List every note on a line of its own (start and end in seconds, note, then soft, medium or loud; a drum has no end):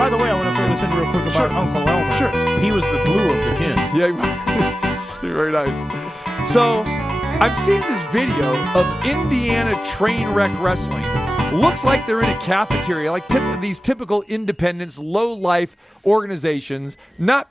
0.00 0.38 D2 loud
0.00 0.22 A4 loud
0.00 1.83 A4 medium
0.00 1.82 D5 medium
0.00 1.82 F#5 medium
0.19 0.35 D4 soft
0.19 0.34 F#4 medium
0.19 0.92 F#4 medium
0.19 0.27 A4 medium
0.19 low agogo medium
0.43 0.75 B2 medium
0.43 0.51 F#4 medium
0.55 0.63 A4 medium
0.55 low agogo medium
0.67 0.83 D4 medium
0.67 0.82 F#4 medium
0.67 high conga medium
0.67 low conga medium
0.79 1.11 D2 medium
0.79 0.86 A4 medium
0.90 0.98 F#4 medium
0.90 low agogo medium
1.02 1.10 F#4 medium
1.14 1.47 A1 medium
1.14 1.29 F#4 medium
1.14 1.22 A4 medium
1.14 high conga medium
1.18 1.31 D4 medium
1.26 1.34 D5 medium
1.40 low agogo medium
1.51 1.71 D2 medium
1.51 1.58 A4 medium
1.62 1.78 D4 medium
1.62 1.77 F#4 medium
1.62 low conga medium
1.75 1.82 A4 medium
1.75 high conga medium
1.86 2.28 G1 loud
1.86 2.01 B3 medium
1.86 2.02 D4 medium
1.86 2.31 G4 loud
1.86 1.94 G4 medium
1.86 2.02 G4 loud
1.86 5.64 B4 medium
1.86 5.64 D5 medium
1.86 3.75 G5 medium
1.86 low agogo medium
2.09 2.24 G4 medium
2.09 2.18 B4 medium
2.09 muted clean electric guitar stroke medium
2.09 low agogo medium
2.33 2.65 E2 loud
2.33 2.42 G4 loud
2.33 2.78 B4 loud
2.47 2.54 B4 medium
2.47 low agogo medium
2.56 2.73 D4 medium
2.56 2.71 G4 medium
2.56 high conga medium
2.56 low conga medium
2.70 3.01 G1 medium
2.70 2.77 B4 medium
2.82 2.90 G4 medium
2.82 3.32 B4 loud
2.82 low agogo medium
2.95 3.02 G4 medium
3.05 3.37 D2 medium
3.05 3.20 G4 medium
3.05 3.14 B4 medium
3.05 high conga medium
3.09 muted clean electric guitar stroke medium
3.18 3.25 D5 medium
3.29 3.58 A4 loud
3.29 low agogo medium
3.41 3.62 G1 medium
3.41 3.49 B4 medium
3.51 3.67 G4 medium
3.51 low conga medium
3.55 3.69 D4 soft
3.55 3.77 G4 medium
3.64 muted clean electric guitar stroke medium
3.64 high conga medium
3.76 3.85 G1 loud
3.76 3.84 B3 loud
3.76 3.84 D4 loud
3.76 3.85 D4 loud
3.76 3.85 G4 loud
3.76 3.83 G4 loud
3.76 3.84 G4 loud
3.76 3.85 B4 loud
3.76 5.66 A5 medium
3.76 high conga loud
3.76 low agogo loud
4.23 4.33 G1 medium
4.23 4.31 B3 loud
4.23 4.31 D4 medium
4.23 4.32 D4 medium
4.23 4.31 G4 loud
4.23 4.29 G4 loud
4.23 4.32 G4 loud
4.23 4.32 B4 medium
4.23 high conga loud
4.23 low agogo loud
4.46 4.57 G1 loud
4.46 4.55 B3 loud
4.46 4.55 D4 loud
4.46 4.56 D4 loud
4.46 4.55 G4 loud
4.46 4.54 G4 loud
4.46 4.56 G4 medium
4.46 4.56 B4 medium
4.46 high conga loud
4.46 low agogo loud
4.59 4.69 G1 medium
4.59 4.67 B3 loud
4.59 4.67 D4 loud
4.59 4.68 D4 loud
4.59 4.67 G4 loud
4.59 4.68 G4 loud
4.59 4.68 B4 loud
4.59 high conga loud
4.59 low agogo medium
4.83 4.93 G1 loud
4.83 4.91 B3 medium
4.83 4.91 D4 medium
4.83 4.92 D4 medium
4.83 4.89 G4 loud
4.83 4.91 G4 medium
4.83 4.92 G4 loud
4.83 4.92 B4 loud
4.83 high conga loud
4.83 low agogo medium
5.65 5.88 D2 loud
5.65 5.81 A3 medium
5.65 5.82 F#4 loud
5.65 9.45 A4 medium
5.65 9.45 D5 medium
5.65 9.44 F#5 medium
5.65 muted clean electric guitar stroke medium
5.65 low agogo medium
5.90 6.07 D4 soft
5.90 6.05 F#4 medium
5.90 low agogo medium
6.26 6.38 E4 medium
6.26 high conga medium
6.26 low agogo medium
6.38 6.55 D4 soft
6.38 6.53 F#4 medium
6.38 6.50 F#4 medium
6.38 low conga medium
6.50 6.71 D3 medium
6.50 6.62 G4 medium
6.61 6.74 F#4 medium
6.61 low agogo medium
6.74 muted clean electric guitar stroke medium
6.74 high conga medium
6.85 6.97 D2 medium
6.85 6.98 D4 medium
6.85 7.01 D4 soft
6.85 7.00 F#4 medium
6.98 7.19 A1 medium
6.98 7.10 C#4 medium
7.09 7.22 F#4 medium
7.09 low agogo medium
7.23 7.54 C#2 medium
7.23 7.35 C#4 medium
7.33 7.50 D4 soft
7.33 7.46 E4 medium
7.33 7.48 F#4 medium
7.33 low conga medium
7.47 7.59 G4 loud
7.57 7.78 D2 loud
7.57 7.70 F#4 medium
7.57 low agogo medium
7.70 7.82 G4 medium
7.81 7.98 D4 soft
7.81 7.96 F#4 medium
7.81 7.95 A4 medium
7.81 low agogo medium
7.95 8.06 A#4 medium
8.06 8.19 A4 medium
8.17 8.30 F#4 medium
8.17 high conga medium
8.17 low agogo medium
8.28 8.45 D4 medium
8.28 8.42 E4 medium
8.28 8.43 F#4 medium
8.28 low conga medium
8.41 8.62 D3 medium
8.41 8.54 G4 medium
8.53 8.66 F#4 medium
8.53 low agogo medium
8.63 8.78 A4 medium
8.63 high conga medium
8.75 8.87 D2 medium
8.75 8.92 D4 soft
8.75 8.91 F#4 medium
8.75 8.91 C#5 loud
8.75 low conga medium
8.88 9.09 A1 medium
8.88 9.01 A#4 medium
9.01 9.13 B4 medium
9.01 low agogo medium
9.12 9.44 C#2 medium
9.12 9.21 F#4 medium
9.24 9.41 D4 soft
9.24 9.39 F#4 medium
9.24 low conga medium
9.48 9.69 G1 loud
9.48 9.63 B3 medium
9.48 9.64 D4 medium
9.48 9.64 G4 medium
9.48 13.28 B4 medium
9.48 13.27 D5 medium
9.48 13.27 G5 medium
9.48 low agogo medium
9.72 9.89 D4 medium
9.72 9.87 G4 medium
9.72 low agogo medium
10.07 high conga medium
10.07 low agogo medium
10.18 10.35 G4 medium
10.18 low conga medium
10.23 10.36 D4 medium
10.32 10.54 G2 medium
10.45 low agogo medium
10.54 high conga medium
10.65 10.78 G1 medium
10.65 10.83 G4 medium
10.65 low conga medium
10.71 10.84 D4 medium
10.80 11.01 D2 medium
10.91 low agogo medium
11.03 11.35 E1 medium
11.03 11.16 B4 medium
11.14 11.30 G4 soft
11.14 11.27 A4 medium
11.14 low conga medium
11.18 11.32 D4 soft
11.27 11.39 F#4 medium
11.38 11.49 G1 loud
11.38 11.48 B3 medium
11.38 11.48 D4 medium
11.38 11.48 D4 loud
11.38 11.48 G4 loud
11.38 11.47 B4 medium
11.38 low conga medium
11.38 low agogo loud
11.61 11.73 G1 loud
11.61 11.71 B3 medium
11.61 11.71 D4 loud
11.61 11.71 D4 medium
11.61 11.71 G4 loud
11.61 11.71 G4 medium
11.61 11.71 B4 loud
11.61 low conga medium
11.61 low agogo loud
11.85 11.97 G1 medium
11.85 11.96 B3 medium
11.85 11.96 D4 loud
11.85 11.96 G4 loud
11.85 11.96 G4 medium
11.85 11.95 B4 medium
11.85 low conga loud
11.85 low agogo loud
12.21 12.33 G1 loud
12.21 12.31 B3 loud
12.21 12.31 D4 loud
12.21 12.31 D4 medium
12.21 12.31 G4 loud
12.21 12.31 G4 medium
12.21 12.31 B4 loud
12.21 low conga loud
12.21 low agogo medium
12.70 12.81 G1 medium
12.70 12.79 B3 medium
12.70 12.79 D4 loud
12.70 12.79 D4 medium
12.70 12.79 G4 medium
12.70 12.79 B4 loud
12.70 low conga loud
12.70 low agogo loud
13.29 13.53 D2 loud
13.29 13.50 A3 medium
13.29 13.50 D4 medium
13.29 13.54 F#4 medium
13.29 13.51 F#4 loud
13.29 13.53 A4 medium
13.29 13.54 A4 medium
13.29 13.53 D5 medium
13.29 13.54 D5 medium
13.29 13.53 F#5 medium
13.29 high conga medium
13.29 low agogo loud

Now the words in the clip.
By the way, I want to throw Yeah. this in real quick about Sure. Uncle Elmer. Sure. He was the glue of the kin. Yeah, he was. very nice. So I'm seeing this video of Indiana train wreck wrestling. Looks like they're in a cafeteria, like tip, these typical independents, low life organizations, not